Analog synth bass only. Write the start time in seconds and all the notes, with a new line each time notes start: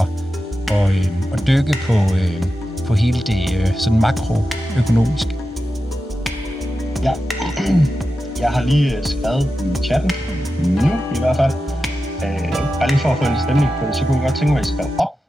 Already playing: E2
0.51 B1
1.02 E2
1.56 E2
2.07 E2
2.77 E2
3.30 B1
3.82 E2
4.35 E2
4.85 B1
5.56 B1
6.10 F#1
6.61 B1
7.14 B1
7.65 B1
8.36 B1
8.89 F#1
9.40 B1
9.94 B1
10.44 E2
11.14 E2
11.67 B1
12.18 E2
12.72 E2
13.24 E2
13.93 E2
14.47 B1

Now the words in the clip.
at, og, øh, at dykke på, øh, på hele det øh, sådan makroøkonomiske? Ja, jeg har lige øh, skrevet i chatten, nu i hvert fald, Øh, bare lige for at få en stemning på det, så kunne jeg godt tænke mig, at I skrev op,